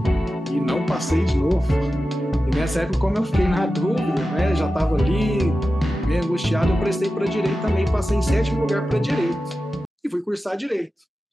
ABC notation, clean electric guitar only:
X:1
M:4/4
L:1/16
Q:"Swing 16ths" 1/4=73
K:F#phr
V:1 name="Clean electric guitar"
[EFA]2 z [EFA] z [EFA] z2 [CDA]4 z4 | [DFG]2 z [DFG] z [DFG] z2 [CGB]4 z4 | [EFA]2 z [EFA] z [EFA] z2 [CDA]4 z4 |]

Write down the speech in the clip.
E não passei de novo. E nessa época, como eu fiquei na dúvida, né? Já estava ali meio angustiado, eu prestei para direito também, passei em sétimo lugar para direito. E fui cursar direito.